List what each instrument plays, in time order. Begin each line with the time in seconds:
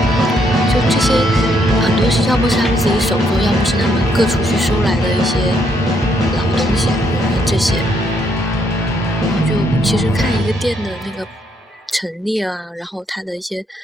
Already playing: overdriven electric guitar D3 A3 D4, lead electric guitar E4 E5, distorted electric guitar F#4
0.02 picked electric bass D2, kick, crash
0.19 picked electric bass A2, snare
0.33 overdriven electric guitar D3 A3, lead electric guitar F#5, kick, crash
0.37 picked electric bass D2, overdriven electric guitar D4, lead electric guitar F#4
0.53 picked electric bass F#2, snare
0.70 picked electric bass B1, kick, crash
0.83 picked electric bass A1, overdriven electric guitar A2 E3 A3, distorted electric guitar C#4, lead electric guitar E5, snare
0.88 lead electric guitar E4, distorted electric guitar E4
0.99 lead electric guitar A4, kick
1.03 picked electric bass A1, lead electric guitar A3, snare
1.19 picked electric bass A1
1.36 picked electric bass A1, kick, snare
1.49 picked electric bass E2, overdriven electric guitar A2 E3 A3
1.69 picked electric bass A1, kick, snare
1.86 picked electric bass D2, snare
2.02 picked electric bass A1, kick, snare
2.18 picked electric bass A1, snare
2.32 picked electric bass D2, overdriven electric guitar D3 A3 D4, kick, open hi-hat
2.37 distorted electric guitar F#4
2.52 snare
2.68 picked electric bass D2, kick, open hi-hat
2.83 picked electric bass D2, overdriven electric guitar D3 A3 D4, distorted electric guitar F#4, snare
2.93 kick
3.02 picked electric bass D2, kick, open hi-hat
3.19 picked electric bass F#2, snare
3.33 picked electric bass F#2, overdriven electric guitar D3 A3 D4, kick, open hi-hat
3.50 picked electric bass E1, overdriven electric guitar E2 B2 E3, distorted electric guitar G#3 B3 E4, snare
3.60 kick
3.67 picked electric bass E1, kick, open hi-hat
3.84 picked electric bass E1, snare
3.99 picked electric bass E1, overdriven electric guitar E2, distorted electric guitar E3 G#3 B3 E4, kick, open hi-hat
4.03 overdriven electric guitar B2 E3
4.17 picked electric bass D2, snare
4.26 kick
4.33 picked electric bass E1, kick, open hi-hat
4.50 picked electric bass E1, overdriven electric guitar E2 B2 E3, snare
4.67 picked electric bass E1, kick, open hi-hat
4.84 picked electric bass E1, snare
4.93 kick
5.00 picked electric bass D2, overdriven electric guitar D3 A3 D4, distorted electric guitar F#4, kick, open hi-hat
5.18 snare
5.35 picked electric bass D2, kick, open hi-hat
5.50 picked electric bass D2, overdriven electric guitar D3 A3 D4, distorted electric guitar F#4, snare
5.60 kick
5.68 picked electric bass D2, kick, open hi-hat
5.86 picked electric bass F#2, snare
6.00 picked electric bass D2, overdriven electric guitar D3 A3 D4, kick, open hi-hat
6.17 picked electric bass E1, overdriven electric guitar E2 B2 E3, distorted electric guitar G#3 B3 E4, snare
6.28 kick
6.36 picked electric bass E1, kick, open hi-hat
6.53 picked electric bass E1, snare
6.67 picked electric bass E1, overdriven electric guitar E2 B2 E3, distorted electric guitar G#3 B3 E4, kick, open hi-hat
6.86 picked electric bass D2, snare
6.94 kick
7.02 picked electric bass E1, kick, open hi-hat
7.18 picked electric bass E1, overdriven electric guitar E2 B2 E3, snare
7.36 picked electric bass E1, kick, open hi-hat
7.52 picked electric bass E1, snare
7.68 picked electric bass A1, overdriven electric guitar A2 E3 A3, distorted electric guitar C#4 E4, kick, crash
7.85 kick, crash
8.02 crash
8.19 kick, crash
8.36 crash
8.53 kick, crash
8.70 crash
8.87 kick, crash
9.04 crash
9.21 snare
9.37 high tom
9.55 high tom
9.72 mid tom
9.88 mid tom
10.05 floor tom
10.18 picked electric bass A1, overdriven electric guitar A2 E3 A3, distorted electric guitar C#4 E4, kick, snare, crash